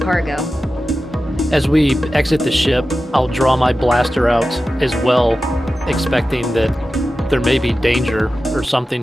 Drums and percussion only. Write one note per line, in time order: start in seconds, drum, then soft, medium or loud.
0.01 cross-stick medium
0.13 kick loud
0.38 open hi-hat medium
0.52 open hi-hat soft
0.63 kick loud
0.88 open hi-hat medium
1.14 kick loud
1.39 open hi-hat medium
1.64 kick loud
1.89 open hi-hat medium
2.03 cross-stick medium
2.15 kick loud
2.40 open hi-hat medium
2.65 kick loud
2.90 open hi-hat medium
3.15 kick loud
3.41 open hi-hat medium
3.66 kick loud
3.91 open hi-hat medium
4.05 cross-stick medium
4.16 kick loud
4.42 open hi-hat medium
4.55 open hi-hat soft
4.67 kick loud
4.92 open hi-hat medium
5.17 kick loud
5.42 open hi-hat medium
5.68 kick loud
5.93 open hi-hat medium
6.06 cross-stick medium
6.18 kick loud
6.43 open hi-hat medium
6.68 kick loud
6.94 open hi-hat medium
7.19 kick loud
7.44 open hi-hat medium
7.69 kick loud
7.94 open hi-hat medium
8.08 cross-stick medium
8.20 kick loud
8.45 open hi-hat medium
8.58 open hi-hat soft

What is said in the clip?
Pargo. As we exit the ship, I'll draw my blaster out as well, expecting that there may be danger or something